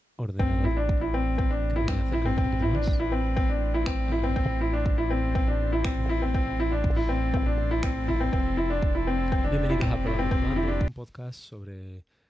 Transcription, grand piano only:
0.39 0.61 C4 medium
0.64 0.75 E4 medium
0.77 0.98 D4 medium
1.01 1.12 E4 medium
1.14 1.36 C4 medium
1.38 1.49 C4 medium
1.51 1.73 D4 medium
1.76 1.87 E4 medium
1.88 2.10 C4 medium
2.13 2.24 E4 medium
2.25 2.36 C4 medium
2.37 2.59 C4 medium
2.62 2.73 E4 medium
2.75 2.97 D4 medium
3.00 3.10 E4 medium
3.12 3.34 C4 medium
3.36 3.48 C4 medium
3.49 3.71 D4 medium
3.74 3.85 E4 medium
3.87 4.08 C4 medium
4.12 4.22 E4 medium
4.24 4.34 C4 medium
4.36 4.58 C4 medium
4.61 4.72 E4 medium
4.73 4.95 D4 medium
4.98 5.09 E4 medium
5.10 5.32 C4 medium
5.35 5.46 C4 medium
5.48 5.70 D4 medium
5.72 5.83 E4 medium
5.84 6.06 C4 medium
6.09 6.20 E4 medium
6.22 6.33 C4 medium
6.34 6.56 C4 medium
6.60 6.70 E4 medium
6.72 6.94 D4 medium
6.96 7.07 E4 medium
7.09 7.31 C4 medium
7.34 7.45 C4 medium
7.46 7.68 D4 medium
7.71 7.82 E4 medium
7.83 8.05 C4 medium
8.08 8.19 E4 medium
8.20 8.31 C4 medium
8.33 8.55 C4 medium
8.57 8.68 E4 medium
8.70 8.92 D4 medium
8.95 9.06 E4 medium
9.07 9.29 C4 medium
9.32 9.43 C4 medium
9.44 9.66 D4 medium
9.69 9.80 E4 medium
9.82 10.03 C4 medium
10.06 10.17 E4 medium
10.19 10.30 C4 medium
10.31 10.53 C4 medium
10.56 10.67 E4 medium
10.68 10.88 D4 medium

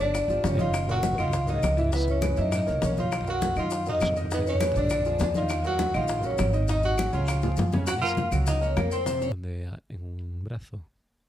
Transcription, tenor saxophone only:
0.01 0.42 D4 medium
0.46 0.59 C#4 medium
0.61 0.88 F4 medium
0.91 1.18 F#4 medium
1.20 1.47 F4 medium
1.50 1.77 D#4 medium
1.94 2.08 B3 medium
2.11 2.37 C#4 medium
2.40 2.81 D#4 medium
2.85 2.98 C#4 medium
2.99 3.26 F4 medium
3.30 3.56 F#4 medium
3.59 3.86 F4 medium
3.89 4.16 D#4 medium
4.34 4.40 B3 medium
4.49 4.75 C#4 medium
4.78 5.19 D4 medium
5.23 5.29 D4 medium
5.37 5.64 F4 medium
5.67 5.94 F#4 medium
5.96 6.23 F4 medium
6.26 6.53 C#4 medium
6.70 6.83 D#4 medium
6.85 7.12 F#4 medium
7.14 7.69 F4 medium
7.87 7.94 F#4 medium
8.01 8.30 F4 medium
8.48 8.61 D#4 medium
8.62 8.76 C#4 medium
8.77 8.91 A#3 medium
8.92 9.19 C4 medium
9.22 9.32 C#4 medium

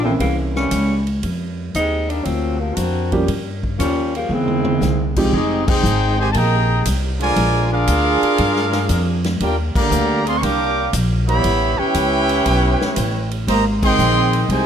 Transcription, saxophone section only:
0.03 0.11 D3 medium
0.03 0.10 F3 medium
0.03 0.11 A3 medium
0.03 0.11 C4 medium
0.19 0.35 C#3 medium
0.19 0.35 E3 medium
0.19 0.35 G3 medium
0.19 0.36 A#3 medium
0.55 1.03 E3 medium
0.55 1.03 G3 medium
0.55 1.03 A#3 medium
0.55 1.03 C#4 medium
1.75 2.08 G3 medium
1.75 2.08 G#3 medium
1.75 2.08 C4 medium
1.75 2.07 D#4 loud
2.09 2.25 D#3 medium
2.09 2.25 G3 medium
2.09 2.22 A#3 medium
2.09 2.26 D4 medium
2.23 2.57 F3 medium
2.23 2.56 F#3 medium
2.23 2.57 A#3 medium
2.23 2.59 C4 medium
2.57 2.75 C3 medium
2.57 2.75 F3 medium
2.57 2.75 F#3 medium
2.57 2.73 A#3 medium
2.74 3.19 A#3 medium
2.74 3.19 C4 medium
2.74 3.19 D4 medium
2.74 3.19 F#4 medium
3.79 4.11 F3 medium
3.79 4.12 G3 medium
3.79 4.11 A#3 medium
3.79 4.12 C#4 loud
4.16 4.31 C#3 medium
4.16 4.31 F3 medium
4.16 4.31 G3 medium
4.16 4.30 A#3 medium
4.31 5.17 E3 medium
4.31 5.17 G#3 medium
4.31 5.17 A#3 medium
4.31 5.17 C4 medium

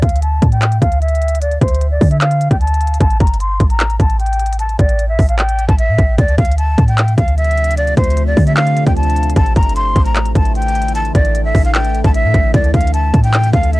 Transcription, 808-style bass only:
0.02 0.41 D2 loud
0.42 0.80 A2 loud
0.82 1.58 D2 loud
1.61 1.99 D2 loud
2.01 2.49 D3 loud
2.51 2.98 D2 loud
3.00 3.20 A1 loud
3.20 3.58 G1 loud
3.60 3.98 A1 loud
4.00 4.76 A1 loud
4.79 5.17 A1 loud
5.19 5.67 A1 loud
5.69 5.90 A1 loud
5.89 5.98 A2 loud
5.98 6.18 A1 loud
6.18 6.37 D2 loud
6.38 6.76 D2 loud
6.78 7.16 A2 loud
7.18 7.94 D2 loud
7.97 8.35 D2 loud
8.37 8.85 D3 loud
8.87 9.34 D2 loud
9.36 9.55 A1 loud
9.56 9.94 G1 loud
9.96 10.34 A1 loud
10.35 11.12 A1 loud
11.15 11.53 A1 loud
11.55 12.02 A1 loud
12.04 12.26 A1 loud
12.24 12.34 A2 loud
12.34 12.53 A1 loud
12.54 12.73 D2 loud
12.74 13.12 D2 loud
13.14 13.52 A2 loud
13.53 13.79 D2 loud

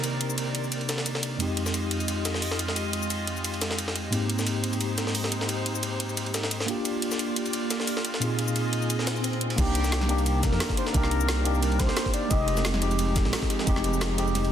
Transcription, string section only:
0.00 1.37 D#3 medium
0.00 1.37 C4 medium
0.00 1.37 A#4 medium
0.00 1.36 D5 medium
1.40 6.64 G#3 medium
1.40 4.10 F4 medium
1.40 8.18 G4 medium
1.40 4.10 D#5 medium
4.13 6.66 D#4 medium
4.13 6.66 C5 medium
6.68 9.55 A#3 medium
6.68 9.55 F4 medium
6.68 8.20 D5 medium
8.22 9.57 G#4 medium
8.22 9.57 D#5 medium
9.58 12.28 D#3 medium
9.58 12.28 C4 medium
9.58 12.28 A#4 medium
9.58 12.28 D5 medium
12.31 14.51 F3 medium
12.31 14.51 G#3 medium
12.31 14.51 D#4 medium
12.31 14.51 G4 medium

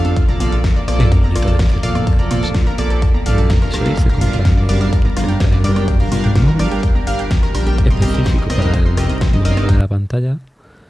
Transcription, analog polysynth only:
0.00 0.14 F3 medium
0.00 0.14 D4 medium
0.00 0.14 A4 medium
0.00 0.14 F5 loud
0.28 0.38 F3 medium
0.28 0.38 A#3 medium
0.28 0.38 A4 medium
0.28 0.38 D5 medium
0.40 0.54 F3 loud
0.40 0.54 A#3 medium
0.40 0.54 A4 medium
0.40 0.54 D5 loud
0.88 1.09 F3 medium
0.88 1.09 A#3 medium
0.88 1.09 A4 medium
0.88 1.09 D5 loud
1.35 1.49 F3 medium
1.35 1.49 A#3 medium
1.35 1.49 A4 medium
1.35 1.49 D5 medium
1.83 2.05 F3 medium
1.83 2.05 A#3 medium
1.83 2.05 A4 medium
1.83 2.05 F5 loud
2.19 2.29 F3 medium
2.19 2.29 A#3 medium
2.19 2.29 A4 medium
2.19 2.29 D5 loud
2.31 2.44 F3 loud
2.31 2.44 A#3 medium
2.31 2.44 A4 medium
2.31 2.44 D5 loud
2.78 3.00 F3 medium
2.78 3.00 A#3 medium
2.78 3.00 A4 medium
2.78 3.00 D5 loud
3.26 3.40 F3 medium
3.26 3.40 A#3 medium
3.26 3.40 A4 medium
3.26 3.40 D5 medium
3.74 4.07 G3 medium
3.74 4.07 D4 medium
3.74 4.07 A#4 medium
3.74 4.07 F5 medium
4.09 4.19 G3 medium
4.09 4.19 D4 medium
4.09 4.19 A#4 medium
4.09 4.19 F5 loud
4.21 4.35 G3 loud
4.21 4.35 D4 medium
4.21 4.35 A#4 medium
4.21 4.35 F5 loud
4.69 4.90 G3 medium
4.69 4.90 D4 medium
4.69 4.90 A#4 medium
4.69 4.90 F5 loud
5.16 5.30 G3 medium
5.16 5.30 D4 medium
5.16 5.30 A#4 medium
5.16 5.30 F5 medium
5.64 5.86 G3 medium
5.64 5.86 D4 medium
5.64 5.86 A#4 medium
5.64 5.86 G5 medium
6.00 6.10 G3 medium
6.00 6.10 D4 medium
6.00 6.10 A#4 medium
6.00 6.10 F5 loud
6.12 6.25 G3 loud
6.12 6.25 D4 medium
6.12 6.25 A#4 medium
6.12 6.25 F5 loud
6.59 6.81 G3 loud
6.59 6.81 D4 medium
6.59 6.81 A#4 medium
6.59 6.81 F5 loud
7.07 7.20 G3 medium
7.07 7.20 D4 medium
7.07 7.20 A#4 medium
7.07 7.21 F5 loud
7.54 7.76 G3 medium
7.54 7.76 D4 medium
7.54 7.76 A#4 medium
7.54 7.76 G5 loud
7.90 8.00 G3 medium
7.90 8.00 C4 medium
7.90 8.00 A#4 medium
7.90 8.00 D#5 loud
8.02 8.16 G3 loud
8.02 8.16 C4 medium
8.02 8.16 A#4 medium
8.02 8.16 D#5 loud
8.50 8.71 G3 loud
8.50 8.71 C4 medium
8.50 8.71 A#4 medium
8.50 8.71 D#5 loud
8.97 9.11 G3 medium
8.97 9.11 C4 medium
8.97 9.11 A#4 medium
8.97 9.11 D#5 loud
9.45 9.66 G3 medium
9.45 9.67 C4 medium
9.45 9.66 A#4 medium
9.45 9.66 F5 loud

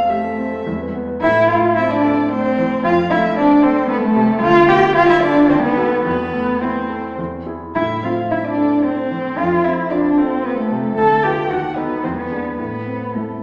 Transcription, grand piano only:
0.00 0.62 E2 medium
0.00 0.38 C4 soft
0.00 0.24 A4 soft
0.09 0.23 G4 soft
0.24 0.46 A4 soft
0.38 0.60 C4 soft
0.52 0.66 A3 soft
0.66 1.20 E2 medium
0.80 1.02 B4 soft
0.94 1.16 B3 soft
1.08 1.21 B4 soft
1.23 2.81 A2 medium
1.50 1.93 A3 medium
1.78 2.20 C4 medium
2.05 2.47 A4 medium
2.31 2.74 A3 medium
2.58 2.84 E3 medium
2.85 4.39 F2 medium
3.11 3.53 A3 medium
3.38 3.79 C4 medium
3.63 4.05 A4 medium
3.89 4.32 A3 medium
4.16 4.42 C3 medium
4.42 5.47 D2 medium
4.68 5.12 B3 medium
4.96 5.39 F4 medium
5.23 5.50 A4 medium
5.50 6.03 D#2 medium
5.77 6.02 F#4 medium
5.77 6.03 A4 medium
6.05 7.15 E2 medium
6.33 6.78 A3 soft
6.61 7.07 E4 soft
6.90 7.18 A4 soft
7.18 7.73 E2 medium
7.46 7.72 E4 soft
7.46 7.72 G#4 soft
7.76 9.33 A2 medium
8.03 8.46 C4 soft
8.31 8.73 E4 soft
8.58 9.00 A4 soft
8.84 9.26 C4 soft
9.11 9.37 E3 soft
9.39 10.93 F2 medium
9.65 10.07 C4 soft
9.92 10.34 F4 soft
10.18 10.60 A4 soft
10.46 10.87 C4 medium
10.71 10.97 C3 medium
10.98 11.49 D2 medium
11.25 11.48 F4 soft
11.25 11.48 B4 soft
11.51 12.02 D#2 medium
11.77 12.01 D#4 soft
11.77 12.01 A4 soft
12.04 12.57 E2 medium
12.31 12.56 D4 soft
12.31 12.56 G#4 soft
12.58 13.43 A2 soft
12.86 13.32 C4 soft
13.16 13.43 E4 soft

